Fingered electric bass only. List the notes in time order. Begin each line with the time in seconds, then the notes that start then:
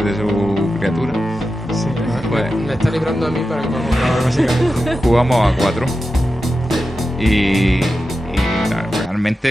0.01 A1
0.57 A1
0.84 E2
1.12 A2
1.40 A1
1.68 A1
1.96 A1
2.23 A1
2.80 A1
3.08 E2
3.36 A2
3.64 D#2
3.92 E1
4.20 E1
4.48 E1
5.03 E1
5.31 B1
5.59 E2
5.87 E1
6.15 E1
6.42 E1
6.70 E1
7.26 E1
7.53 B1
7.81 E2
8.09 E1
8.38 A1
8.64 A1
8.93 A1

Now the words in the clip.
de su criatura, Sí, me- Pues- me, me está librando a mí para que podamos grabar, básicamente. jugamos a cuatro. Y, realmente